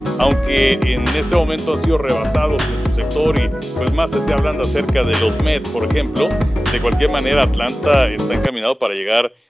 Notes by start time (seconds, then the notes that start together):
Already playing: D#3 F#3 G#3 B3 F#4
0.05 G#3 D#4 F#4 G#4 B4 C#5, open hi-hat, high conga, low conga, shaker
0.20 D#1 G#4 C#5, djembe slap, high conga, djembe tone, shaker
0.31 C#4, kick, muted conga, shaker
0.46 D#4 F#4 G#4 B4 D#5
0.56 G#1 D#4 F#4 G#4 B4 D#5, open hi-hat, djembe tone, high conga, shaker
0.71 C#4, muted conga, high conga, shaker
0.82 kick, shaker
0.97 C#2 D#4 F#4 G#4 B4 D#5, low conga, shaker
1.07 clap, open hi-hat, djembe slap, djembe tone, high conga, shaker
1.22 F#1 G#3, muted conga, shaker
1.33 C#2 C#3 E3 C#4 E4 G#4 B4 D#5, kick, shaker
1.48 high conga
1.58 G#4, open hi-hat, muted conga, djembe tone, shaker
1.73 C#4 E4 G#4 B4 D#5, djembe bass, shaker
1.84 E4, kick, shaker
2.00 muted conga
2.09 G#3 C#4 E4 G#4 B4 C#5 E5, open hi-hat, djembe tone, low conga, shaker
2.23 G#1 G#4, djembe slap, high conga, shaker
2.34 C#4, kick, muted conga, low conga, shaker
2.49 C#4 E4 F#4 G#4 B4 D#5, djembe tone, djembe bass
2.59 G#1, clap, open hi-hat, low conga, shaker
2.74 C#4, muted conga, shaker
2.85 kick, shaker
3.00 C#4 E4 G#4 B4 D#5, djembe tone, shaker
3.10 open hi-hat, shaker
3.25 G#1 G#3, muted conga, low conga, shaker
3.36 C#2 C#4 E4 G#4 B4 D#5, kick, djembe tone, shaker
3.52 B4, high conga
3.62 G#4, open hi-hat, muted conga, shaker
3.76 C#4 E4 G#4 B4 D#5, djembe bass, shaker
3.87 E4, kick, djembe tone, shaker
4.03 muted conga
4.12 G#3 C#4 E4 G#4 B4 C#5, open hi-hat, high conga, low conga, shaker
4.26 G#1 G#4, djembe slap, high conga, djembe tone, shaker
4.38 C#4, kick, muted conga, shaker
4.53 C#4 E4 F#4 G#4 B4 D#5
4.63 C#2, open hi-hat, high conga, shaker
4.77 C#4, muted conga, djembe tone, high conga, shaker
4.88 kick, shaker
5.03 F#2 C#4 E4 G#4 B4 D#5, low conga, shaker
5.14 clap, open hi-hat, djembe slap, djembe tone, high conga, shaker
5.29 B1 G#3, muted conga, shaker
5.39 B1 D#3 F#3 B3 C#4 D#4 F#4 A4 B4 C#5, kick, shaker
5.54 high conga
5.64 G#4, open hi-hat, muted conga, djembe tone, shaker
5.80 D#4 F#4 A4 B4 C#5, djembe bass, shaker
5.90 D#4, kick, shaker
6.05 muted conga, djembe tone
6.15 G#3 D#4 F#4 A4 B4 C#5 D#5, open hi-hat, low conga, shaker
6.30 F#1 G#4, djembe slap, high conga, shaker
6.40 C#4, kick, muted conga, low conga, shaker
6.56 D#4 F#4 A4 B4 C#5, djembe tone, djembe bass
6.66 F#1, clap, open hi-hat, low conga, shaker
6.81 C#4, muted conga, shaker
6.92 F#5, kick, djembe tone, shaker
7.07 D#4 F#4 G#4 A4 B4 C#5 F#5, shaker
7.17 open hi-hat, shaker
7.32 F#1 G#3, muted conga, low conga, shaker
7.42 B1 C#4 D#4 F#4 A4 B4 C#5, kick, djembe tone, shaker
7.57 high conga, shaker
7.68 G#4, open hi-hat, muted conga, shaker
7.83 D#4 F#4 A4 B4 C#5, djembe tone, djembe bass, shaker
7.93 D#4, kick, shaker
8.08 muted conga, shaker
8.18 G#3 D#4 F#4 A4 B4 C#5, open hi-hat, high conga, low conga, shaker
8.34 F#1 G#4 C#5, djembe slap, high conga, djembe tone, shaker
8.44 muted conga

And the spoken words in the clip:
aunque en este momento han sido rebasados en su sector y pues más se esté hablando acerca de los Mets, por ejemplo, de cualquier manera Atlanta está encaminado para llegar